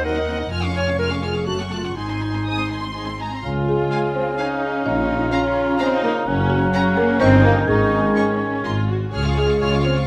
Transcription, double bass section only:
Already playing: D#2
0.51 F1
1.47 F#1
1.96 G#1
3.44 C#2
4.86 A#1
6.26 F#1
7.19 G1
7.67 G#1
8.64 G#1
9.13 C#2
9.61 C#2

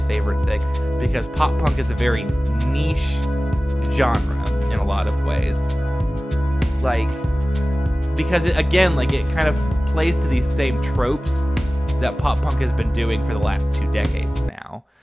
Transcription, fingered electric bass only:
Already playing: C#2
1.05 G#1
1.36 C#2
1.98 C#2
2.29 C#2
3.53 C#2
4.46 B1
4.77 C#2
6.00 G#1
6.31 C#2
6.93 C#2
7.24 C#2
8.48 C#2
9.40 B1
9.71 C#2
10.95 G#1
11.26 C#2
11.88 C#2
12.19 C#2
13.43 C#2
14.35 B1

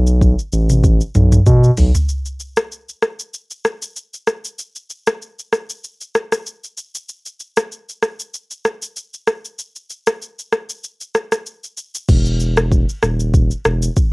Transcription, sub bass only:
Already playing: B1
0.53 A1
1.15 B1
1.47 B2
1.77 B1
12.09 E1
13.03 D#1
13.65 E1

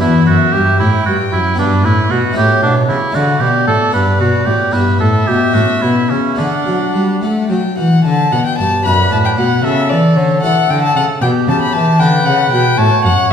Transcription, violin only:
0.01 E5
0.80 G5
1.59 B4
2.36 C#5
3.15 D5
3.94 D5
4.74 E5
6.37 F#5
7.22 F#5
7.50 G5
7.78 F#5
8.04 A5
8.32 F#5
8.45 G5
8.58 A5
8.85 B5
9.12 A5
9.25 G5
9.37 F#5
9.64 E5
9.89 D5
10.16 C#5
10.42 F#5
10.70 G5
10.83 A5
10.96 F#5
11.21 G5
11.48 A5
11.61 B5
11.73 A5
11.99 G5
12.25 F#5
12.51 G5
12.78 A5
13.05 F#5

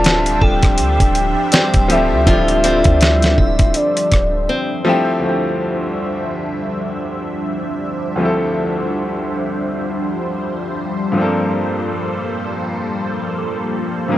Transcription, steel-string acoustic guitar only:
Already playing: D3 G3 C4 F4
1.53 C4
2.27 D3 F4
2.64 G3 C4 F4
4.49 C4

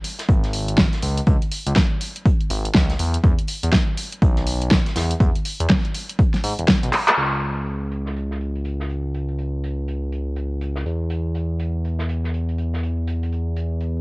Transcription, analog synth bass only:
0.29 G#1
1.03 C#2
1.27 C#2
1.67 C#2
2.50 G#1
2.75 C#2
2.99 E2
3.24 E2
3.63 E2
4.22 B1
4.96 E2
5.21 E2
5.60 E2
6.43 G#2
6.58 E1
6.83 B1
7.17 C#2
10.86 E2

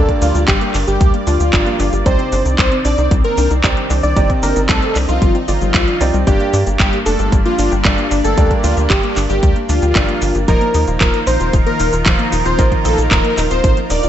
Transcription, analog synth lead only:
0.22 F4
0.48 G4
0.88 G4
1.27 F4
2.06 C5
2.58 C5
2.85 D5
3.24 A#4
4.03 D5
4.43 A#4
4.69 A4
5.09 F4
5.48 F4
6.27 G4
6.80 G4
7.06 A4
7.45 F4
8.24 A4
8.64 F4
8.90 G4
9.30 G4
9.69 F4
10.48 A#4
11.01 A#4
11.27 C5
11.66 A#4
12.45 C5
12.85 A4
13.11 A#4
13.51 C5
13.90 D5

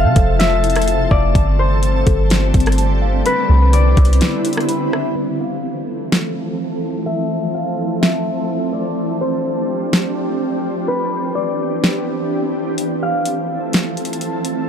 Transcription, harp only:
Already playing: F5
0.39 E5
1.11 D5
1.59 C5
3.26 B4
3.73 D5
5.40 F5
7.06 E5
7.54 F5
8.01 E5
8.73 D5
9.21 C5
10.88 B4
11.35 D5
13.03 F5

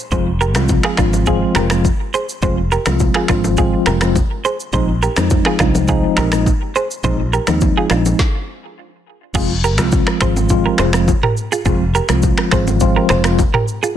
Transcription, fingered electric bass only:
0.12 F1
0.56 C2
0.98 G#1
1.56 F1
2.43 F1
2.86 C2
3.29 G#1
3.87 F1
4.73 A#1
5.17 F2
5.60 C2
6.17 A#1
7.04 A#1
7.48 D#2
7.91 A#1
9.35 F1
9.79 C2
10.21 G#1
10.79 F1
11.66 F1
12.09 C2
12.52 G#1
13.10 F1

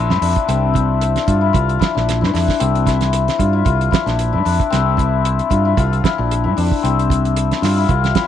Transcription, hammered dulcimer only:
Already playing: C4 D4
0.10 E4
0.22 D4
0.48 C4
0.74 E4
1.27 F4
1.41 E4
1.53 F4
1.79 E4
1.95 D4
2.21 E4
2.33 D4
2.60 C4
2.86 E4
3.38 F4
3.53 E4
3.65 F4
3.91 E4
4.06 D4
4.33 E4
4.45 D4
4.70 C4
4.97 E4
5.50 F4
5.65 E4
5.77 F4
6.04 E4
6.18 D4
6.44 E4
6.57 D4
6.83 C4
7.62 F4
7.76 E4
7.88 F4
8.15 E4

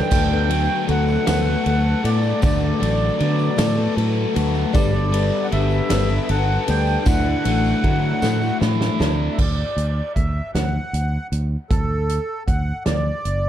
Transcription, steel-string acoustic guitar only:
Already playing: G3 B3 D4 A4
0.11 D3 F#3 A3 B3 A4
0.31 A3 B3 A4
0.49 F#3 A3 B3 A4
0.87 F#3 A3 B3 A4
1.26 D3 F#3 A3 B3 A4
1.47 A3 B3 A4
1.65 F#3 A3 B3 A4
2.02 F#3 A3 B3 A4
2.42 D3 F#3 A3 B3 A4
2.61 A3 B3 A4
2.80 F#3 A3 B3 A4
3.20 F#3 A3 B3 A4
3.56 D3 F#3 A3 B3 A4
3.76 A3 B3 A4
3.95 F#3 A3 B3 A4
4.34 F#3 A3 B3 A4
4.73 G3 B3 D4 A4
4.92 B3 D4 A4
5.11 G3 B3 D4 A4
5.50 G3 B3 D4 A4
5.89 G3 B3 D4 A4
6.08 B3 D4 A4
6.29 G3 B3 D4 A4
6.66 G3 B3 D4 A4
7.04 D3 F#3 A3 D4 E4
7.23 A3 D4 E4
7.44 F#3 A3 D4 E4
7.83 F#3 A3 D4 E4
8.21 D3 F#3 A3 D4 E4
8.41 A3 D4 E4
8.60 F#3 A3 D4 E4
8.98 F#3 A3 D4 E4

